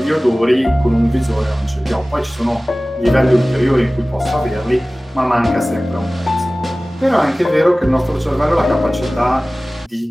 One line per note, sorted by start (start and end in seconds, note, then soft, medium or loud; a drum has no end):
0.00 0.63 F#2 medium
0.00 3.03 G#3 soft
0.00 3.04 A#3 soft
0.00 3.07 C#4 soft
0.00 0.27 F4 soft
0.00 3.08 C5 medium
0.00 2.68 C#5 medium
0.00 0.69 D#5 medium
0.29 3.07 F4 soft
0.64 3.02 C#2 medium
0.64 1.81 F5 medium
0.64 brush sweep soft
1.85 brush sweep soft
1.85 snare soft
1.85 hi-hat pedal soft
2.68 3.08 C#5 medium
3.04 5.41 C2 medium
3.04 5.44 F#3 soft
3.04 5.45 A#3 soft
3.04 5.44 C4 soft
3.04 4.25 D#5 medium
3.04 brush sweep soft
3.04 snare soft
3.09 5.45 D#4 soft
4.20 4.25 F5 medium
4.25 5.49 F#5 medium
4.25 brush sweep soft
4.25 snare soft
4.25 hi-hat pedal soft
5.44 7.79 F2 medium
5.44 7.83 A3 soft
5.44 7.83 C4 soft
5.44 7.84 C#4 soft
5.44 7.84 D#4 soft
5.44 6.28 F5 medium
5.44 brush sweep soft
5.44 snare soft
6.26 7.48 A5 medium
6.63 brush sweep soft
6.63 snare soft
6.63 hi-hat pedal soft
7.45 8.59 C5 medium
7.83 9.86 A#1 medium
7.83 brush sweep soft
8.58 9.86 G#3 soft
8.58 9.86 C4 soft
8.63 9.86 C#4 soft
8.63 9.86 D#5 medium
8.69 9.86 D#4 soft
9.02 brush sweep soft
9.02 snare soft
9.02 hi-hat pedal soft